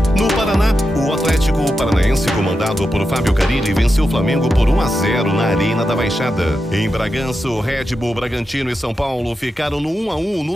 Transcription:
0.00 3.75 E3 loud
0.00 3.76 A3 medium
0.00 3.76 D4 medium
0.00 3.76 G4 medium
0.00 3.76 B4 medium
0.05 closed hi-hat soft
0.18 closed hi-hat medium
0.29 snare loud
0.29 closed hi-hat medium
0.54 kick loud
0.79 closed hi-hat medium
1.18 closed hi-hat soft
1.20 closed hi-hat soft
1.25 closed hi-hat soft
1.28 kick loud
1.28 closed hi-hat medium
1.33 closed hi-hat soft
1.37 closed hi-hat soft
1.67 closed hi-hat medium
1.78 closed hi-hat medium
1.92 kick loud
2.03 closed hi-hat soft
2.17 closed hi-hat soft
2.28 snare loud
2.28 closed hi-hat medium
2.66 closed hi-hat soft
2.77 closed hi-hat medium
3.16 closed hi-hat soft
3.27 kick loud
3.27 closed hi-hat medium
3.41 snare loud
3.66 closed hi-hat medium
3.76 7.86 E3 medium
3.76 kick loud
3.85 7.94 A3 medium
3.92 8.02 D4 medium
3.99 8.08 G4 medium
4.07 8.16 B4 medium
4.51 kick loud

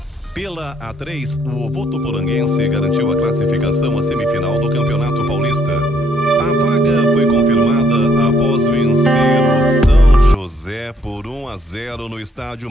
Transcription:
0.23 10.34 D3 medium
0.23 9.82 D5 medium
0.56 10.34 G4 medium
1.14 5.61 C4 medium
1.21 5.64 A#4 medium
1.42 10.34 F4 medium
5.43 10.34 A#3 medium
5.49 9.83 G#4 medium
9.06 9.78 C4 medium
9.83 10.34 F1 medium
9.83 10.34 D5 medium
9.83 kick loud
9.83 cabasa soft
10.14 10.34 D6 medium
10.30 cabasa medium

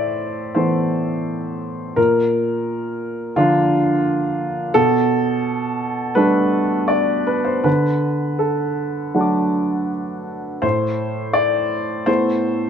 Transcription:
0.00 1.93 A2 soft
0.00 0.55 C5 medium
0.00 0.56 D5 medium
0.00 1.99 E5 medium
0.55 1.92 E3 soft
0.55 1.93 A3 soft
0.55 1.93 B3 soft
0.55 1.96 C5 medium
1.96 4.72 A#2 soft
1.96 3.37 A#4 medium
3.36 4.72 D3 soft
3.36 4.73 F3 soft
3.36 4.73 D4 soft
3.36 4.76 F4 medium
4.74 7.61 B2 medium
4.74 6.17 A4 medium
6.15 7.61 G3 soft
6.15 7.61 A3 soft
6.15 7.61 D4 soft
6.15 6.90 B4 medium
6.88 7.27 D5 medium
7.27 7.46 B4 medium
7.45 7.65 C5 medium
7.64 10.58 D3 soft
7.64 8.40 B4 medium
8.39 9.88 A4 medium
9.14 10.59 F#3 soft
9.14 10.59 A3 soft
9.14 10.59 D4 soft
9.14 10.59 F#5 soft
9.14 10.60 A5 soft
9.21 10.62 D6 soft
10.62 12.69 A2 soft
10.62 11.35 C5 medium
11.33 12.06 D5 medium
12.06 12.69 A3 soft
12.06 12.69 B3 soft
12.06 12.69 E4 soft
12.06 12.69 C5 medium

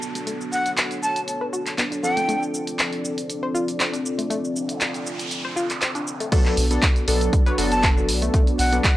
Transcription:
0.00 2.01 F#3 medium
0.00 2.00 B3 medium
0.00 2.01 B3 medium
0.00 2.01 D4 medium
0.00 6.28 D4 medium
0.00 2.00 F#4 medium
0.00 2.01 A4 medium
0.00 6.28 A4 medium
0.00 0.25 D5 medium
0.00 downlifter medium
0.00 shaker medium
0.15 0.23 A3 medium
0.15 closed hi-hat soft
0.15 shaker soft
0.27 0.33 A3 medium
0.27 2.02 C#5 medium
0.27 closed hi-hat medium
0.27 shaker soft
0.41 shaker soft
0.52 0.70 F#5 medium
0.52 shaker medium
0.66 closed hi-hat soft
0.66 shaker soft
0.77 clap loud
0.77 closed hi-hat medium
0.77 shaker soft
0.91 closed hi-hat soft
0.91 shaker soft
1.03 1.21 A5 medium
1.03 shaker medium
1.16 closed hi-hat soft
1.16 shaker soft
1.28 closed hi-hat medium
1.28 shaker soft
1.41 1.47 B4 medium
1.53 1.62 F#4 loud
1.53 shaker medium
1.67 clap soft
1.67 closed hi-hat soft
1.67 shaker soft
1.78 1.87 B3 medium
1.78 clap loud
1.78 closed hi-hat medium
1.78 shaker soft
1.92 1.97 D4 medium
1.92 closed hi-hat soft
1.92 shaker soft
2.03 6.04 F3 medium
2.03 6.04 C4 medium
2.03 6.28 C4 medium
2.03 6.04 D4 medium
2.03 6.28 F4 medium
2.03 6.04 A4 medium
2.03 6.28 D5 medium
2.03 2.42 G5 medium
2.03 shaker medium
2.17 2.25 A3 medium
2.17 closed hi-hat soft
2.17 shaker soft
2.29 2.35 A3 loud
2.29 closed hi-hat medium
2.29 shaker soft
2.43 shaker soft
2.54 shaker medium
2.67 closed hi-hat soft
2.67 shaker soft
2.79 clap loud
2.79 closed hi-hat medium
2.79 shaker soft
2.93 closed hi-hat soft
3.05 shaker medium
3.18 closed hi-hat soft
3.18 shaker soft
3.30 closed hi-hat medium
3.30 shaker soft
3.43 3.48 C5 medium
3.55 3.64 F4 loud
3.55 shaker medium
3.68 closed hi-hat soft
3.68 shaker soft
3.80 3.89 C4 loud
3.80 clap loud
3.80 closed hi-hat medium
3.80 shaker soft
3.93 3.99 D4 medium
3.93 closed hi-hat soft
3.93 shaker soft
4.06 shaker medium
4.18 4.26 A3 medium
4.18 closed hi-hat soft
4.18 shaker soft
4.30 4.36 A3 loud
4.30 closed hi-hat medium
4.30 noise sweep medium
4.30 shaker soft
4.45 shaker soft
4.56 shaker medium
4.69 closed hi-hat soft
4.69 shaker soft
4.81 clap loud
4.81 closed hi-hat medium
4.81 shaker soft
4.94 closed hi-hat soft
4.94 shaker soft
5.06 shaker medium
5.19 closed hi-hat soft
5.19 shaker soft
5.31 closed hi-hat medium
5.31 shaker soft
5.45 5.50 C5 loud
5.56 5.65 F4 loud
5.56 shaker medium
5.70 clap soft
5.70 closed hi-hat soft
5.70 shaker soft
5.82 5.91 C4 medium
5.82 clap loud
5.82 closed hi-hat medium
5.82 shaker soft
5.95 6.00 D4 medium
5.95 closed hi-hat soft
5.95 shaker soft
6.07 shaker medium
6.20 6.28 A3 medium
6.20 closed hi-hat soft
6.20 shaker soft
6.32 6.65 F#3 medium
6.32 6.38 A3 loud
6.32 8.97 B3 medium
6.32 6.65 B3 medium
6.32 8.97 D4 medium
6.32 6.65 D4 medium
6.32 8.97 F#4 medium
6.32 8.32 A4 medium
6.32 6.65 A4 loud
6.32 8.97 D5 medium
6.32 kick loud
6.32 closed hi-hat medium
6.32 crash medium
6.32 shaker soft
6.46 clap soft
6.46 shaker soft
6.57 6.78 B1 loud
6.57 open hi-hat loud
6.57 shaker medium
6.71 6.85 F#3 medium
6.71 6.85 B3 medium
6.71 6.85 D4 medium
6.71 6.85 A4 medium
6.71 closed hi-hat medium
6.71 shaker soft
6.82 kick loud
6.82 clap loud
6.82 closed hi-hat medium
6.82 shaker soft
6.96 closed hi-hat soft
6.96 shaker soft
7.08 7.28 B1 loud
7.08 7.43 F#3 medium
7.08 7.43 B3 medium
7.08 7.43 D4 medium
7.08 7.43 A4 loud
7.08 open hi-hat loud
7.08 shaker medium
7.21 closed hi-hat medium
7.21 shaker soft
7.33 kick loud
7.33 closed hi-hat medium
7.33 shaker soft
7.46 7.56 F#3 medium
7.46 7.56 B3 medium
7.46 7.56 D4 medium
7.46 7.52 B4 loud
7.46 7.56 C#5 loud
7.46 closed hi-hat soft
7.46 shaker soft
7.58 8.10 F#1 medium
7.58 8.69 F#3 loud
7.58 8.69 B3 medium
7.58 8.69 D4 medium
7.58 7.67 F#4 loud
7.58 8.69 A4 loud
7.58 open hi-hat loud
7.58 shaker medium
7.71 7.89 A5 medium
7.71 closed hi-hat medium
7.71 shaker soft
7.83 7.92 B3 loud
7.83 kick loud
7.83 clap loud
7.83 closed hi-hat medium
7.83 shaker soft
7.97 8.02 D4 medium
7.97 shaker soft
8.09 8.29 B1 medium
8.09 open hi-hat loud
8.09 shaker medium
8.22 8.30 A3 medium
8.22 closed hi-hat medium
8.22 shaker soft
8.34 8.40 A3 loud
8.34 8.97 B4 medium
8.34 kick loud
8.34 closed hi-hat medium
8.34 shaker soft
8.47 closed hi-hat soft
8.47 shaker soft
8.59 8.80 B1 loud
8.59 8.77 F#5 medium
8.59 open hi-hat loud
8.59 shaker medium
8.72 8.87 F#3 medium
8.72 8.87 B3 medium
8.72 8.87 D4 medium
8.72 8.87 A4 medium
8.72 closed hi-hat medium
8.72 shaker soft
8.84 kick loud
8.84 clap loud
8.84 closed hi-hat medium
8.84 shaker soft

